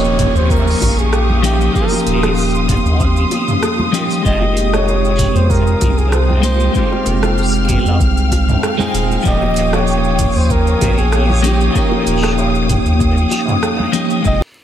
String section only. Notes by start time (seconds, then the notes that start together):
Already playing: G4 F5 C#6 D#6
1.76 C6
4.25 G#3 F5 G5
6.74 F6
9.26 C#5 D#6
14.25 G#3